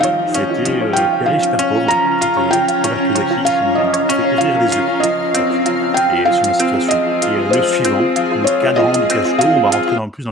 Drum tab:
HH |x-x-x-x--xx-x-x-|xxx-x-x--xx-x-x-|x-x-x-x--xx-x-x-|x-x-x-x--xx-x-x-|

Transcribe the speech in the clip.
ça a été Père riche, Père pauvre de Robert Kiyosaki qui m'a fait ouvrir les yeux en fait et sur ma situation. Et le suivant, le cadran du cash flow, on va rentrer dans le plus dans